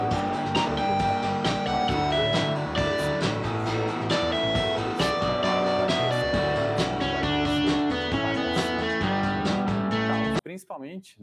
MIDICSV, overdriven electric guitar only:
0, 0, Header, 1, 2, 480
1, 0, Start_track
1, 0, Key_signature, 2, "major"
1, 0, Tempo, 445104
1, 119, Time_signature, 4, 2, 24, 8
1, 11207, End_track
2, 0, Start_track
2, 0, Title_t, "Overdriven electric guitar"
2, 0, Program_c, 0, 29
2, 603, Note_on_c, 0, 82, 104
2, 667, Note_off_c, 0, 82, 0
2, 844, Note_on_c, 0, 79, 104
2, 1516, Note_off_c, 0, 79, 0
2, 1565, Note_on_c, 0, 79, 84
2, 1793, Note_off_c, 0, 79, 0
2, 1797, Note_on_c, 0, 78, 98
2, 2021, Note_off_c, 0, 78, 0
2, 2034, Note_on_c, 0, 78, 98
2, 2281, Note_off_c, 0, 78, 0
2, 2291, Note_on_c, 0, 76, 83
2, 2728, Note_off_c, 0, 76, 0
2, 2977, Note_on_c, 0, 74, 107
2, 3430, Note_off_c, 0, 74, 0
2, 4434, Note_on_c, 0, 74, 83
2, 4660, Note_off_c, 0, 74, 0
2, 4665, Note_on_c, 0, 76, 110
2, 5113, Note_off_c, 0, 76, 0
2, 5400, Note_on_c, 0, 74, 89
2, 5841, Note_off_c, 0, 74, 0
2, 5861, Note_on_c, 0, 74, 106
2, 6344, Note_off_c, 0, 74, 0
2, 6349, Note_on_c, 0, 76, 101
2, 6571, Note_off_c, 0, 76, 0
2, 6590, Note_on_c, 0, 74, 97
2, 7506, Note_off_c, 0, 74, 0
2, 7563, Note_on_c, 0, 61, 108
2, 7794, Note_off_c, 0, 61, 0
2, 7798, Note_on_c, 0, 62, 109
2, 8028, Note_off_c, 0, 62, 0
2, 8041, Note_on_c, 0, 62, 96
2, 8529, Note_off_c, 0, 62, 0
2, 8536, Note_on_c, 0, 59, 78
2, 8768, Note_off_c, 0, 59, 0
2, 8772, Note_on_c, 0, 61, 92
2, 8985, Note_off_c, 0, 61, 0
2, 9025, Note_on_c, 0, 59, 87
2, 9502, Note_off_c, 0, 59, 0
2, 9505, Note_on_c, 0, 57, 86
2, 9713, Note_off_c, 0, 57, 0
2, 9740, Note_on_c, 0, 55, 91
2, 10645, Note_off_c, 0, 55, 0
2, 10700, Note_on_c, 0, 57, 77
2, 11207, Note_off_c, 0, 57, 0
2, 11207, End_track
0, 0, End_of_file